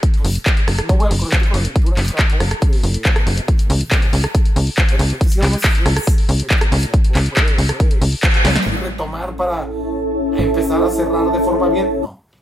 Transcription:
<<
  \new Staff \with { instrumentName = "Ambient pad" } { \time 4/4 \key a \lydian \tempo 4 = 139 r1 | r1 | r1 | r1 |
r1 | <cis' e' a'>1~ | <cis' e' a'>1 | }
  \new Staff \with { instrumentName = "Analog synth bass" } { \clef bass \time 4/4 \key a \lydian r8 fis,,8 r8 fis,,8 r8 fis,,8 r8 fis,,8 | r8 fis,,8 r8 fis,,8 r8 fis,,8 r8 fis,,8 | r8 cis,8 r8 cis,8 r8 cis,8 r8 cis,8 | r8 cis,8 r8 cis,8 r8 cis,8 r8 cis,8 |
r8 cis,8 r8 cis,8 r8 cis,8 r8 cis,8 | a,,1 | a,,1 | }
  \new DrumStaff \with { instrumentName = "Drums" } \drummode { \time 4/4 <hh bd>16 hh16 hho16 hh16 <hc hh bd>16 hh16 <hho ss>16 <hh ss>16 <hh bd>16 hh16 hho16 hho16 <hc hh bd>16 hh16 hho16 hh16 | <hh bd>16 hh16 <hc hho>16 hh16 <hc hh bd>16 hh16 <hho ss>16 <hh ss>16 <hh bd>16 hho16 hho16 hh16 <hc hh bd>16 <hh ss>16 hho16 hh16 | <hh bd>16 hh16 hho16 hh16 <hc hh bd>16 hh16 hho16 <hh ss>16 <hh bd>16 hh16 hho16 hho16 <hc hh bd>16 hh16 hho16 hh16 | <hh bd>16 hh16 <hc hho>16 hh16 <hc hh bd>16 hh16 <hho ss>16 <hh ss>16 <hh bd>16 hho16 hho16 hh16 <hc hh bd>16 <hh ss>16 hho16 hh16 |
<hh bd>16 hh16 <hc hho>16 hh16 <hc hh bd>16 hh16 hho16 <hh ss>16 <hh bd>16 hh16 hho16 hho16 <hc hh bd>16 hh16 <hho sn>16 <hh sn>16 | r4 r4 r4 r4 | r4 r4 r4 r4 | }
>>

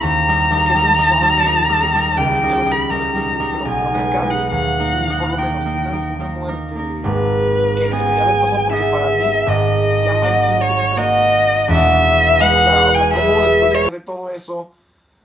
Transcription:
<<
  \new Staff \with { instrumentName = "Violin" } { \time 3/4 \key gis \minor \tempo 4 = 79 ais''2. | g''8. b''16 ais''4 gis''8. fis''16 | fis''4 g''4 r4 | b'4 gis''4 e''4 |
dis''4. cis''8 dis''4 | e''4 fis''8. gis''16 e''8. cis''16 | }
  \new Staff \with { instrumentName = "Harp" } { \time 3/4 \key gis \minor \tuplet 3/2 { <dis, ais ais'>8 <g dis' ais'>8 <g dis' ais'>8 <g dis' ais'>8 <g dis' ais'>8 <g dis' ais'>8 <g dis' ais'>8 <g dis' ais'>8 <g dis' ais'>8 } | \tuplet 3/2 { cis,8 <g dis' ais'>8 <g dis' ais'>8 <g dis' ais'>8 <g dis' ais'>8 <g dis' ais'>8 b,,8 <gis dis' b'>8 <gis dis' b'>8 } | \tuplet 3/2 { dis,8 <ais dis' ais'>8 <ais dis' ais'>8 <ais dis' ais'>8 <ais dis' ais'>8 <ais dis' ais'>8 <ais dis' ais'>8 <ais dis' ais'>8 <ais dis' ais'>8 } | <gis,, gis,>4 <b dis' gis'>4 <b dis' gis'>4 |
<gis,, gis,>4 <ais fis' ais'>4 <ais fis' ais'>4 | <e,, e,>4 <gis gis' b'>4 <gis gis' b'>4 | }
>>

